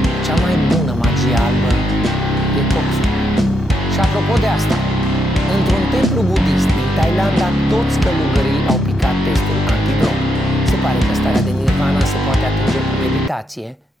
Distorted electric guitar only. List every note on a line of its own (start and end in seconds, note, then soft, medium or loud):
0.05 0.37 C2 medium
0.05 0.37 G2 loud
0.05 0.38 C3 loud
0.38 0.70 C#2 medium
0.38 0.71 G#2 loud
0.38 0.71 C#3 loud
0.72 0.98 C2 medium
0.72 0.99 G2 medium
1.04 1.37 F#2 medium
1.04 1.37 C#3 loud
1.04 1.38 F#3 loud
1.38 1.70 G2 medium
1.38 1.71 D3 loud
1.38 1.71 G3 loud
1.71 2.04 G#2 medium
1.71 2.04 D#3 medium
1.71 2.04 G#3 loud
2.04 2.69 C2 medium
2.04 2.70 G2 loud
2.04 2.71 C3 loud
2.71 3.03 C2 medium
2.71 3.03 G2 loud
2.71 3.04 C3 loud
3.03 3.36 C#2 loud
3.03 3.36 G#2 loud
3.03 3.37 C#3 loud
3.38 3.64 C2 medium
3.38 3.64 G2 medium
3.70 4.03 F#2 medium
3.70 4.03 C#3 medium
3.70 4.03 F#3 loud
4.04 4.36 G2 loud
4.04 4.37 D3 loud
4.04 4.37 G3 loud
4.37 4.69 G#2 medium
4.37 4.70 D#3 medium
4.37 4.70 G#3 loud
4.70 5.35 C2 medium
4.70 5.35 G2 medium
4.70 5.36 C3 loud
5.36 5.69 C2 medium
5.36 5.69 G2 loud
5.36 5.69 C3 medium
5.69 6.02 C#2 medium
5.69 6.02 G#2 loud
5.69 6.03 C#3 loud
6.03 6.30 C2 medium
6.03 6.30 G2 medium
6.36 6.69 F#2 medium
6.36 6.69 C#3 loud
6.36 6.69 F#3 loud
6.69 7.02 G2 medium
6.69 7.02 D3 loud
6.69 7.03 G3 loud
7.03 7.36 G#2 medium
7.03 7.37 D#3 loud
7.03 7.38 G#3 loud
7.36 8.02 C#2 loud
7.36 8.02 G#2 medium
7.36 8.02 C#3 loud
8.02 8.35 C2 medium
8.02 8.35 G2 medium
8.02 8.35 C3 loud
8.35 8.68 C#2 medium
8.35 8.68 G#2 loud
8.35 8.68 C#3 loud
8.69 8.96 C2 medium
8.69 8.96 G2 medium
9.02 9.35 F#2 loud
9.02 9.35 C#3 medium
9.02 9.35 F#3 loud
9.36 9.68 G2 loud
9.36 9.68 D3 loud
9.36 9.69 G3 loud
9.69 10.01 G#2 loud
9.69 10.02 D#3 medium
9.69 10.02 G#3 loud
10.03 10.67 C2 medium
10.03 10.68 G2 loud
10.03 10.68 C3 loud
10.69 11.01 C2 medium
10.69 11.01 G2 loud
10.69 11.02 C3 medium
11.02 11.34 C#2 loud
11.02 11.34 G#2 loud
11.02 11.35 C#3 loud
11.36 11.62 C2 medium
11.36 11.62 G2 medium
11.68 12.00 F#2 loud
11.68 12.01 C#3 medium
11.68 12.01 F#3 loud
12.02 12.34 G2 medium
12.02 12.34 D3 loud
12.02 12.34 G3 medium
12.34 12.66 G#2 medium
12.34 12.67 D#3 medium
12.34 12.67 G#3 loud
12.68 13.28 C2 medium
12.68 13.28 G2 loud
12.68 13.28 C3 loud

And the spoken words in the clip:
cea mai bună magie albă e coxul. Și apropo de asta, într-un templu budist din Thailanda, toți călugării au picat testul antidrog. Se pare că starea de nirvana se poate atinge cu meditație,